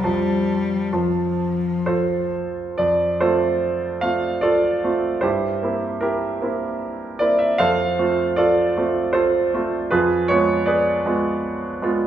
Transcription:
0.04 0.90 F2 soft
0.04 0.94 G3 soft
0.04 0.90 F4 soft
0.04 0.90 C5 soft
0.04 0.90 A5 soft
0.93 2.75 F2 soft
0.93 2.34 F3 soft
0.93 1.85 F4 soft
0.93 1.85 C5 soft
0.93 2.75 A5 soft
1.86 2.75 F4 soft
1.86 2.75 A4 soft
1.86 2.78 C5 soft
2.78 3.20 F2 soft
2.78 3.21 D5 medium
3.20 3.98 A3 soft
3.20 3.98 C4 soft
3.20 3.98 F4 soft
3.20 3.97 A4 soft
3.20 4.01 C5 soft
4.01 4.79 A3 soft
4.01 4.79 C4 soft
4.01 4.41 F4 soft
4.01 4.41 F5 medium
4.41 4.83 F4 soft
4.41 5.20 A4 soft
4.41 5.23 D5 medium
4.84 5.20 A3 soft
4.84 5.20 C4 soft
4.84 5.20 F4 soft
5.21 5.61 G2 soft
5.21 5.62 E4 soft
5.21 5.98 G4 soft
5.21 6.01 C5 soft
5.62 6.37 A#3 soft
5.62 6.38 C4 soft
5.62 6.00 E4 soft
6.01 6.41 E4 soft
6.01 6.77 G4 soft
6.01 6.80 A#4 soft
6.42 7.16 A#3 soft
6.42 7.16 C4 soft
6.42 7.17 E4 soft
7.19 7.55 A#3 soft
7.19 7.56 C4 soft
7.19 7.56 E4 soft
7.19 7.39 D5 medium
7.39 7.59 E5 soft
7.58 7.97 F2 soft
7.58 8.33 A4 soft
7.58 8.33 C5 soft
7.58 8.36 F5 medium
7.99 8.71 A3 soft
7.99 8.71 C4 soft
7.99 8.36 F4 soft
8.36 8.76 F4 soft
8.36 9.10 A4 soft
8.36 9.13 D5 medium
8.77 9.49 A3 soft
8.77 9.49 C4 soft
8.77 9.13 F4 soft
9.13 9.53 F4 soft
9.13 9.87 A4 soft
9.13 9.90 C5 medium
9.54 9.88 A3 soft
9.54 9.88 C4 soft
9.54 9.88 F4 soft
9.91 10.28 F2 soft
9.91 10.26 F4 soft
9.91 10.26 G#4 soft
9.91 10.29 B4 medium
10.28 11.01 G#3 soft
10.28 11.01 B3 soft
10.28 11.01 F4 soft
10.28 10.66 C#5 medium
10.66 11.39 G#4 soft
10.66 11.39 B4 soft
10.66 11.42 D5 medium
11.06 11.77 G#3 soft
11.06 11.77 B3 soft
11.06 11.77 F4 soft
11.82 12.07 G#3 soft
11.82 12.07 B3 soft
11.82 12.07 F4 soft

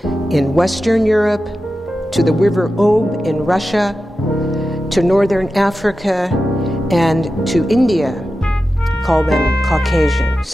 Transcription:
0.03 2.14 F2 soft
0.03 2.14 F3 soft
0.03 2.14 G#3 soft
0.03 2.14 D#4 soft
0.03 2.15 G4 soft
1.36 1.72 G#4 soft
1.63 2.03 A#4 soft
1.88 2.24 C5 soft
2.15 4.24 A#2 soft
2.15 4.21 F3 soft
2.15 4.24 C4 soft
2.15 3.00 C#4 soft
2.15 4.25 G#4 soft
3.01 4.23 G#3 soft
3.01 4.24 C#4 soft
3.01 4.24 D#4 soft
3.01 4.25 A#4 soft
4.19 6.30 C#2 soft
4.19 6.31 G#2 soft
4.23 6.32 F3 soft
4.23 6.34 B3 soft
4.27 6.35 D#4 soft
4.27 6.36 A#4 medium
6.31 8.41 C2 medium
6.31 8.41 G2 soft
6.31 8.41 E3 soft
6.31 8.41 A#3 soft
6.31 8.41 C#4 soft
6.31 8.42 G4 medium
7.36 8.41 G#2 soft
7.36 8.41 G3 soft
7.36 8.42 C4 soft
7.36 8.42 E4 soft
7.36 8.42 A#4 soft
8.41 8.90 F1 medium
8.41 8.58 G#4 medium
8.79 9.27 A#4 medium
8.94 9.42 C2 medium
9.30 9.45 G#3 medium
9.30 9.45 C4 medium
9.30 9.45 D#4 medium
9.30 9.45 G4 medium
9.30 9.85 C5 medium
9.46 10.46 C2 medium
9.84 10.35 A#4 medium
10.36 10.46 G#4 medium

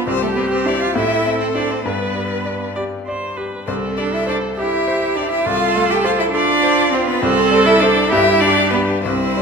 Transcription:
0.06 0.93 C2 medium
0.06 0.13 C4 medium
0.06 0.93 G4 medium
0.06 0.24 C5 medium
0.22 0.28 A3 medium
0.22 0.38 A4 medium
0.34 0.41 B3 medium
0.34 0.84 C4 medium
0.34 0.50 B4 medium
0.51 0.67 C4 medium
0.51 0.69 C5 medium
0.65 0.80 D4 medium
0.65 0.93 E4 medium
0.65 0.93 C5 medium
0.65 0.82 D5 medium
0.80 0.95 F4 medium
0.80 0.95 F5 medium
0.95 1.82 A2 medium
0.95 1.39 E4 medium
0.95 1.83 A4 medium
0.95 1.40 E5 medium
1.26 1.73 C4 soft
1.40 1.47 C4 medium
1.40 1.56 C5 medium
1.55 1.73 D4 medium
1.55 1.82 E4 soft
1.55 1.82 C5 soft
1.55 1.72 D5 medium
1.70 1.85 C4 medium
1.70 1.87 C5 medium
1.85 3.64 G2 medium
1.85 2.75 B3 medium
1.85 2.69 B4 medium
1.85 2.77 B4 medium
2.15 2.64 G3 soft
2.45 2.95 D5 soft
2.75 3.25 G4 soft
2.75 2.83 D5 medium
3.07 3.38 C5 medium
3.07 3.56 D5 soft
3.37 3.68 G4 soft
3.37 3.67 B4 medium
3.67 5.43 C2 medium
3.67 3.95 C4 medium
3.67 4.61 A4 medium
3.67 3.75 C5 medium
3.97 4.46 G3 soft
3.97 4.15 D4 medium
3.97 4.03 D5 medium
4.13 4.28 E4 medium
4.13 4.28 E5 medium
4.27 4.37 D4 medium
4.27 4.75 C5 medium
4.27 4.36 D5 medium
4.57 5.17 E4 medium
4.57 5.05 G4 medium
4.57 5.46 G4 medium
4.57 5.18 E5 medium
4.87 5.35 C5 medium
5.16 5.31 D4 medium
5.16 5.47 G4 soft
5.16 5.30 D5 medium
5.31 5.47 E4 medium
5.31 5.46 E5 medium
5.46 7.19 C2 medium
5.46 5.92 F4 loud
5.46 6.33 A4 medium
5.46 5.90 F5 medium
5.76 6.23 A3 medium
5.90 6.06 G4 loud
5.90 5.96 G5 medium
6.04 6.20 F4 medium
6.04 6.52 C5 medium
6.04 6.11 F5 medium
6.19 6.31 E4 medium
6.19 6.26 E5 medium
6.31 6.93 D4 loud
6.31 7.21 F4 medium
6.31 6.82 A4 medium
6.31 6.96 D5 medium
6.63 7.11 C5 medium
6.91 7.08 C4 loud
6.91 7.23 F4 medium
6.91 7.07 C5 medium
7.06 7.23 B3 loud
7.06 7.24 B4 medium
7.21 8.09 C2 medium
7.21 7.67 C4 loud
7.21 8.13 A4 loud
7.21 7.68 C5 medium
7.51 7.99 G3 medium
7.65 7.83 E4 loud
7.65 7.81 E5 medium
7.80 8.12 D4 loud
7.80 8.09 E4 medium
7.80 8.09 C5 medium
7.80 8.09 D5 medium
8.10 9.02 G2 medium
8.10 8.43 E4 loud
8.10 9.03 G4 medium
8.10 8.41 E5 loud
8.40 8.92 G3 medium
8.40 8.72 D4 loud
8.40 8.72 D5 loud
8.70 8.80 B3 medium
8.70 9.02 D4 medium
8.70 9.02 B4 medium
9.02 9.41 C2 medium
9.02 9.41 C4 medium
9.02 9.41 E4 medium
9.02 9.41 C5 medium
9.37 9.41 G3 medium

